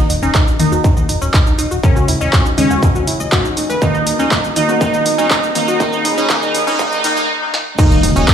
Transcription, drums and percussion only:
0.10 open hi-hat, shaker
0.23 shaker
0.35 kick, clap, shaker
0.47 shaker
0.60 open hi-hat, shaker
0.72 mid tom, shaker
0.84 kick, shaker
0.97 shaker
1.09 open hi-hat, shaker
1.22 shaker
1.34 kick, clap, shaker
1.47 shaker
1.59 open hi-hat, shaker
1.71 shaker
1.84 kick, shaker
1.96 shaker
2.08 open hi-hat, mid tom, shaker
2.21 shaker
2.33 kick, clap, shaker
2.46 shaker
2.58 open hi-hat, shaker
2.71 mid tom, shaker
2.83 kick, shaker
2.95 shaker
3.07 open hi-hat, shaker
3.20 shaker
3.32 kick, clap, shaker
3.45 shaker
3.57 open hi-hat, shaker
3.70 mid tom, shaker
3.82 kick, shaker
3.95 shaker
4.07 open hi-hat, shaker
4.19 shaker
4.31 kick, clap, shaker
4.44 shaker
4.56 open hi-hat, shaker
4.69 mid tom, shaker
4.81 kick, shaker
4.94 shaker
5.06 open hi-hat, shaker
5.18 shaker
5.31 kick, clap, shaker
5.43 shaker
5.55 open hi-hat, shaker
5.68 shaker
5.80 kick, shaker
5.93 shaker
6.05 open hi-hat, mid tom, shaker
6.18 shaker
6.30 kick, clap, shaker
6.42 shaker
6.55 open hi-hat, shaker
6.67 mid tom, shaker
6.79 kick, shaker
6.92 shaker
7.04 open hi-hat, shaker
7.17 shaker
7.54 snare
7.79 kick, crash, shaker
7.91 shaker
8.03 open hi-hat, mid tom, shaker
8.16 shaker
8.28 kick, clap, shaker

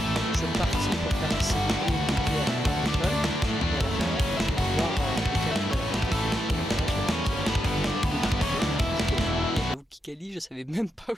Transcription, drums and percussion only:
0.16 snare
0.34 kick, open hi-hat
0.55 snare
0.63 kick
0.73 kick, open hi-hat
0.92 snare
1.11 kick, open hi-hat
1.31 snare
1.40 kick
1.50 kick, open hi-hat
1.70 snare
1.88 kick, open hi-hat
2.09 snare
2.17 kick
2.27 kick, open hi-hat
2.47 snare
2.65 kick, open hi-hat
2.86 snare
2.94 kick
3.04 kick, open hi-hat
3.24 snare
3.42 kick, snare
3.61 floor tom
3.80 kick, open hi-hat
4.01 snare
4.20 kick, open hi-hat
4.40 snare
4.48 kick
4.58 kick, open hi-hat
4.79 snare
4.97 kick, open hi-hat
5.17 snare
5.25 kick
5.35 kick, open hi-hat
5.56 snare
5.73 kick, open hi-hat
5.94 snare
6.02 kick
6.12 kick, open hi-hat
6.32 snare
6.50 kick, open hi-hat
6.71 snare
6.79 kick
6.88 kick, open hi-hat
7.09 snare
7.26 kick, open hi-hat
7.46 snare
7.55 kick
7.64 kick, open hi-hat
7.84 snare
8.03 kick, open hi-hat
8.23 snare
8.32 kick
8.41 kick, open hi-hat
8.62 snare
8.79 kick, open hi-hat
8.99 snare
9.08 kick
9.18 kick, snare
9.56 kick, snare

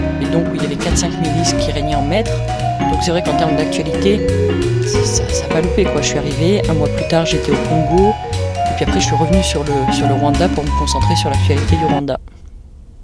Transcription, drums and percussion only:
0.24 hi-hat pedal, mid tom
0.46 mid tom
0.57 snare
0.79 snare
0.90 kick, crash
1.24 kick, hi-hat pedal, ride
1.36 snare
1.47 snare, ride
1.58 kick, ride
1.91 kick, ride
2.25 kick, hi-hat pedal, ride
2.48 snare, ride
2.59 kick, ride
2.92 kick, ride
3.25 kick, hi-hat pedal, ride
3.59 kick, ride
3.94 kick, ride
4.28 kick, hi-hat pedal, ride
4.61 kick, hi-hat pedal, ride
4.83 ride
4.95 kick, snare, ride
5.17 kick
5.29 kick, hi-hat pedal, ride
5.51 ride
5.62 kick, ride
5.96 kick, ride
6.30 kick, hi-hat pedal, ride
6.63 kick, hi-hat pedal, ride
6.85 ride
6.97 kick, ride
7.31 kick, hi-hat pedal, ride
7.42 snare
7.53 snare
7.64 kick, ride
7.98 kick, ride
8.32 kick, hi-hat pedal, ride
8.55 ride
8.65 kick, snare, ride
8.87 kick
8.99 kick, ride
9.32 kick, hi-hat pedal, ride
9.55 ride
9.66 kick, ride
10.00 kick, ride
10.34 kick, hi-hat pedal, ride
10.56 ride
10.66 kick, ride
11.01 kick, ride
11.34 kick, hi-hat pedal, ride
11.56 snare
11.68 kick, ride

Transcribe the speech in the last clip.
et donc où il y avait 4-5 milices qui régnaient en maître. Donc c'est vrai qu'en termes d'actualité, ça n'a pas loupé quoi. Je suis arrivé, un mois plus tard j'étais au Congo, et puis après je suis revenu sur le, sur le Rwanda pour me concentrer sur l'actualité du Rwanda.